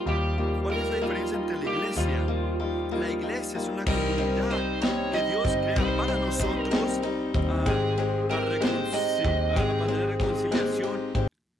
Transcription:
Already playing: steel-string acoustic guitar A#3 D#4
0.06 fingered electric bass D#2, steel-string acoustic guitar F3 G4, grand piano G3 D#4 F4, electric slide guitar G4
0.37 grand piano G3 D#4 F4, steel-string acoustic guitar A#3
0.69 grand piano G3 D#4 F4, steel-string acoustic guitar G4, electric slide guitar A#4
1.01 grand piano G3 D#4 F4, steel-string acoustic guitar A#3, electric slide guitar F4
1.33 grand piano G3 D#4 F4, steel-string acoustic guitar D#4
1.64 grand piano G3 D#4 F4, steel-string acoustic guitar A#3, electric slide guitar G4
1.96 fingered electric bass D#2, steel-string acoustic guitar F3 G4, grand piano G3 D#4 F4, electric slide guitar F4
2.28 grand piano G3 D#4 F4, steel-string acoustic guitar A#3
2.60 grand piano G3 D#4 F4, steel-string acoustic guitar G4
2.91 grand piano G3 D#4 F4, steel-string acoustic guitar A#3
3.23 grand piano G3 D#4 F4, steel-string acoustic guitar D#4
3.55 grand piano G3 D#4 F4, steel-string acoustic guitar A#3
3.86 fingered electric bass C2, grand piano G3 C4 D#4, steel-string acoustic guitar G3, electric slide guitar A#4, kick, crash
4.18 grand piano G3 C4 D#4, steel-string acoustic guitar C4, ride
4.50 grand piano G3 C4 D#4, steel-string acoustic guitar D#4, electric slide guitar C5, ride
4.82 grand piano G3 C4 D#4, electric slide guitar C#5, snare, ride
5.12 grand piano G3 C4 D#4, steel-string acoustic guitar D#4, electric slide guitar D#5, ride
5.44 fingered electric bass G1, grand piano G3 C4 D#4, steel-string acoustic guitar C4, kick, ride
5.76 fingered electric bass C2, steel-string acoustic guitar G3, grand piano G3 C4 D#4, electric slide guitar C5, kick, ride
6.08 grand piano G3 C4 D#4, steel-string acoustic guitar C4, ride
6.39 grand piano G3 C4 D#4, steel-string acoustic guitar D#4, kick, snare, ride
6.61 electric slide guitar A#4
6.71 grand piano G3 C4 D#4, steel-string acoustic guitar C4, snare, ride
7.02 grand piano G3 C4 D#4, steel-string acoustic guitar D#4, ride
7.34 fingered electric bass D#2, grand piano G3 C4 D#4, steel-string acoustic guitar C4, kick, ride
7.66 fingered electric bass G#1, grand piano G#3 C4 G4, electric slide guitar G#4, kick, ride
7.97 grand piano G#3 C4 G4, steel-string acoustic guitar C4, ride
8.29 grand piano G#3 C4 G4, steel-string acoustic guitar D#4, electric slide guitar A#4, ride
8.60 grand piano G#3 C4 G4, steel-string acoustic guitar C4, electric slide guitar C5, snare, ride
8.92 grand piano G#3 C4 G4, steel-string acoustic guitar D#4, electric slide guitar D#5, ride
9.23 fingered electric bass D#2, grand piano G#3 C4 G4, steel-string acoustic guitar C4, kick, ride
9.55 fingered electric bass G#1, grand piano G#3 C4 G4, electric slide guitar G#4, kick, ride
9.87 grand piano G#3 C4 G4, steel-string acoustic guitar C4, ride
10.19 grand piano G#3 C4 G4, steel-string acoustic guitar D#4, kick, snare, ride
10.51 grand piano G#3 C4 G4, steel-string acoustic guitar C4, snare, ride
10.83 grand piano G#3 C4 G4, steel-string acoustic guitar D#4, ride
11.14 fingered electric bass G#1, grand piano G#3 C4 G4, steel-string acoustic guitar C4, kick, ride

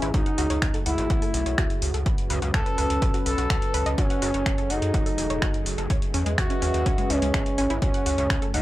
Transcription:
Already playing: synth drone F#2, analog synth pad C#4 G#4 B4 D#5 E5
0.02 analog synth bass G#1, synth arpeggio sound E4, closed hi-hat
0.14 analog synth bass C#2, analog synth pad A3 F#4, analog synth lead D#4, synth arpeggio sound F#4, kick, closed hi-hat
0.26 synth arpeggio sound F#5, closed hi-hat
0.38 analog synth bass C#2, synth arpeggio sound F#4, open hi-hat
0.50 analog synth bass C#2, synth arpeggio sound C#5, closed hi-hat
0.62 analog synth bass C#2, finger snap, kick, closed hi-hat
0.74 synth arpeggio sound A4, closed hi-hat
0.86 analog synth bass C#2, analog synth lead E4, synth arpeggio sound F#5, open hi-hat
0.98 analog synth bass G#1, closed hi-hat
1.10 analog synth bass B1, synth arpeggio sound F#5, kick, closed hi-hat
1.22 synth arpeggio sound A4, open hi-hat
1.34 analog synth bass B1, open hi-hat
1.46 analog synth bass B1, synth arpeggio sound C#5, closed hi-hat
1.58 analog synth bass C#2, synth arpeggio sound F#4, finger snap, kick, closed hi-hat
1.70 closed hi-hat
1.82 analog synth bass C#2, open hi-hat
1.94 analog synth bass C#2, synth arpeggio sound A4, closed hi-hat
2.06 analog synth bass B1, analog synth pad C#4 B4, synth arpeggio sound B5, kick, closed hi-hat
2.18 closed hi-hat
2.30 analog synth bass C#2, synth arpeggio sound B4, open hi-hat
2.42 analog synth bass C#2, synth arpeggio sound F#4, closed hi-hat
2.54 analog synth bass C#2, analog synth lead A4, finger snap, kick, closed hi-hat
2.66 synth arpeggio sound B4, closed hi-hat
2.78 analog synth bass C#2, synth arpeggio sound B4, open hi-hat
2.90 analog synth bass C#2, closed hi-hat
3.02 analog synth bass B1, synth arpeggio sound B4, kick, closed hi-hat
3.14 synth arpeggio sound F#4, closed hi-hat
3.26 analog synth bass B1, analog synth lead A4, synth arpeggio sound B4, open hi-hat
3.38 analog synth bass B1, synth arpeggio sound F#4, closed hi-hat
3.50 analog synth bass C#2, synth arpeggio sound F#4, finger snap, kick, closed hi-hat
3.62 closed hi-hat
3.74 analog synth bass C#2, synth arpeggio sound B4, open hi-hat
3.86 analog synth bass C#2, synth arpeggio sound D#5, closed hi-hat
3.98 analog synth bass F#1, analog synth pad A3 F#4 G#4, analog synth lead C#4, synth arpeggio sound F#4, kick, closed hi-hat
4.10 synth arpeggio sound F#5, closed hi-hat
4.22 analog synth bass F#1, synth arpeggio sound F#4, open hi-hat
4.34 analog synth bass F#1, synth arpeggio sound C#5, closed hi-hat
4.46 analog synth bass F#1, finger snap, kick, closed hi-hat
4.58 synth arpeggio sound A4, closed hi-hat
4.70 analog synth bass F#1, analog synth lead D#4, synth arpeggio sound F#5, open hi-hat
4.82 analog synth bass F#2, closed hi-hat
4.94 analog synth bass E1, synth arpeggio sound F#5, kick, closed hi-hat
5.06 synth arpeggio sound A4, open hi-hat
5.18 analog synth bass E1, open hi-hat
5.30 analog synth bass E1, synth arpeggio sound C#5, closed hi-hat
5.42 analog synth bass F#1, synth arpeggio sound F#4, finger snap, kick, closed hi-hat
5.54 closed hi-hat
5.66 analog synth bass F#1, open hi-hat
5.78 analog synth bass F#1, synth arpeggio sound A4, closed hi-hat
5.90 analog synth bass C#2, analog synth pad C#4 B4 D#5 E5, synth arpeggio sound C#5, kick, closed hi-hat
6.02 closed hi-hat
6.14 analog synth bass E2, synth arpeggio sound C#4, open hi-hat
6.26 analog synth bass E2, synth arpeggio sound G#3, closed hi-hat
6.38 analog synth bass D#2, analog synth lead F#4, finger snap, kick, closed hi-hat
6.50 synth arpeggio sound C#4, closed hi-hat
6.62 analog synth bass D#2, synth arpeggio sound C#4, open hi-hat
6.74 analog synth bass D#2, closed hi-hat
6.86 analog synth bass C#2, synth arpeggio sound C#4, kick, closed hi-hat
6.98 synth arpeggio sound G#3, closed hi-hat
7.10 analog synth bass C#2, analog synth lead C#4, synth arpeggio sound C#4, open hi-hat
7.22 analog synth bass C#2, synth arpeggio sound G#3, closed hi-hat
7.34 analog synth bass G#1, synth arpeggio sound G#3, finger snap, kick, closed hi-hat
7.46 closed hi-hat
7.58 analog synth bass G#1, synth arpeggio sound C#4, open hi-hat
7.70 analog synth bass G#1, synth arpeggio sound E4, closed hi-hat
7.82 analog synth bass C#2, analog synth pad A3 F#4, analog synth lead C#4, synth arpeggio sound F#4, kick, closed hi-hat
7.94 synth arpeggio sound F#5, closed hi-hat
8.06 analog synth bass C#2, synth arpeggio sound F#4, open hi-hat
8.18 analog synth bass C#2, synth arpeggio sound C#5, closed hi-hat
8.30 analog synth bass C#2, finger snap, kick, closed hi-hat
8.42 synth arpeggio sound A4, closed hi-hat
8.54 analog synth bass C#2, analog synth lead D#4, synth arpeggio sound F#5, open hi-hat

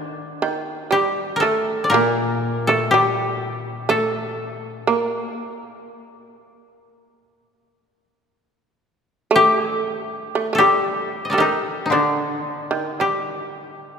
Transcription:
Already playing: shamisen D3, koto D#3 D4
0.42 shamisen D#3
0.91 shamisen G3, koto G4
1.36 koto A4 A#4
1.42 shamisen A3
1.84 koto D5
1.90 koto A#2 A#4
1.94 shamisen A#3
2.67 shamisen A3, koto A4
2.91 shamisen G3, koto G4
3.54 koto D#4
3.89 shamisen A3, koto A4
4.87 shamisen A#3
9.31 shamisen A3
9.36 koto G4
9.57 koto G#4
9.70 koto A4
9.82 shamisen G#3
9.94 shamisen G3
10.35 shamisen A3
10.53 shamisen A3, koto A4
10.58 shamisen G3, koto G4
11.25 koto D#5
11.30 koto A4 A#4 D5
11.34 shamisen G3, koto G4
11.38 shamisen D#3, koto D#4
11.86 koto D#4
11.90 koto D3 D4, shamisen D3
12.71 shamisen D#3
13.00 shamisen G3, koto G4

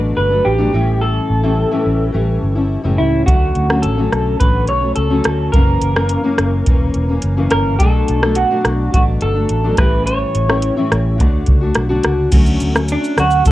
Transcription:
Already playing: fingered electric bass A1, steel-string acoustic guitar B2 F#3 A3 D4
0.17 fingered electric bass G1, clean electric guitar B4
0.30 steel-string acoustic guitar F#3 A3 D4
0.45 fingered electric bass A1, clean electric guitar G4
0.58 steel-string acoustic guitar B2 F#3 A3 D4
0.72 fingered electric bass A1, steel-string acoustic guitar A2 E3 G3 C#4 E4
1.02 clean electric guitar A4
1.30 fingered electric bass A1
1.43 steel-string acoustic guitar A2 E3 G3 C#4 E4
1.71 steel-string acoustic guitar A2 E3 G3 C#4 E4
1.86 fingered electric bass A1
2.12 fingered electric bass A1, steel-string acoustic guitar E3 G3 C#4 E4
2.43 fingered electric bass G1
2.55 steel-string acoustic guitar G3 C#4 E4
2.84 fingered electric bass F#1, steel-string acoustic guitar A2 E3 G3 C#4 E4
2.98 fingered electric bass C#2, clean electric guitar E4
3.26 fingered electric bass D2, steel-string acoustic guitar D3 F#3 A3 C#4, clean electric guitar F#4, kick, closed hi-hat
3.55 fingered electric bass D2, closed hi-hat
3.69 steel-string acoustic guitar D3 F#3 A3 C#4, cross-stick
3.82 fingered electric bass A1, clean electric guitar A4, closed hi-hat
3.97 steel-string acoustic guitar D3 F#3 A3 C#4
4.12 fingered electric bass B1, cross-stick, closed hi-hat
4.39 fingered electric bass A1, steel-string acoustic guitar D3 F#3 A3 C#4, clean electric guitar B4, kick, closed hi-hat
4.68 fingered electric bass B1, clean electric guitar C#5, closed hi-hat
4.81 steel-string acoustic guitar F#3 A3 C#4
4.96 fingered electric bass C#2, clean electric guitar A4, closed hi-hat
5.10 steel-string acoustic guitar D3 F#3 A3 C#4
5.24 fingered electric bass D2, cross-stick, closed hi-hat
5.52 fingered electric bass F#1, steel-string acoustic guitar F#2 C#3 E3 A#3 C#4, clean electric guitar A#4, kick, closed hi-hat
5.82 fingered electric bass F#1, closed hi-hat
5.96 steel-string acoustic guitar F#2 C#3 E3 A#3 C#4, cross-stick
6.09 closed hi-hat
6.24 steel-string acoustic guitar F#2 C#3 E3 A#3 C#4
6.38 fingered electric bass F#1, cross-stick, closed hi-hat
6.66 fingered electric bass E1, steel-string acoustic guitar C#3 E3 A#3 C#4, kick, closed hi-hat
6.94 fingered electric bass E1, closed hi-hat
7.09 steel-string acoustic guitar E3 A#3 C#4
7.22 fingered electric bass F#1, closed hi-hat
7.37 steel-string acoustic guitar F#2 C#3 E3 A#3 C#4
7.51 fingered electric bass G1, clean electric guitar A#4, cross-stick, closed hi-hat
7.79 fingered electric bass B1, steel-string acoustic guitar B2 F#3 A3 D4, clean electric guitar A4, kick, closed hi-hat
8.08 fingered electric bass B1, closed hi-hat
8.23 steel-string acoustic guitar B2 F#3 A3 D4, cross-stick
8.35 clean electric guitar F#4, closed hi-hat
8.51 steel-string acoustic guitar B2 F#3 A3 D4
8.65 fingered electric bass B1, cross-stick, closed hi-hat
8.92 fingered electric bass A1, steel-string acoustic guitar B2 F#3 A3 D4, clean electric guitar F#4, kick, closed hi-hat
9.21 fingered electric bass G1, clean electric guitar A4, closed hi-hat
9.35 steel-string acoustic guitar F#3 A3 D4
9.49 fingered electric bass A1, closed hi-hat
9.64 steel-string acoustic guitar B2 F#3 A3 D4
9.77 fingered electric bass A1, steel-string acoustic guitar A2 E3 G3 C#4 E4, clean electric guitar B4, kick, cross-stick, closed hi-hat
10.07 clean electric guitar C#5, closed hi-hat
10.35 fingered electric bass A1, closed hi-hat
10.49 steel-string acoustic guitar A2 E3 G3 C#4 E4, cross-stick
10.62 closed hi-hat
10.77 steel-string acoustic guitar A2 E3 G3 C#4 E4
10.92 fingered electric bass A1, cross-stick, closed hi-hat
11.18 fingered electric bass D2, steel-string acoustic guitar D3 A3 D4 F#4, kick, closed hi-hat
11.46 fingered electric bass C#2, kick, closed hi-hat
11.61 steel-string acoustic guitar A3 D4 F#4
11.75 fingered electric bass B1, cross-stick, closed hi-hat
11.89 steel-string acoustic guitar D3 A3 D4 F#4
12.04 fingered electric bass C#2, cross-stick, closed hi-hat
12.32 fingered electric bass D2, steel-string acoustic guitar D3 F#3 A3 C#4, kick, closed hi-hat, crash, shaker
12.46 shaker
12.60 fingered electric bass D2, closed hi-hat, shaker
12.74 steel-string acoustic guitar F#3 A3 C#4, cross-stick, shaker
12.89 clean electric guitar D4, closed hi-hat, shaker
13.04 shaker
13.16 fingered electric bass D2, steel-string acoustic guitar D3 F#3 A3 C#4, clean electric guitar F#4, cross-stick, closed hi-hat, shaker
13.31 shaker
13.46 fingered electric bass C#2, clean electric guitar A4, kick, closed hi-hat, shaker

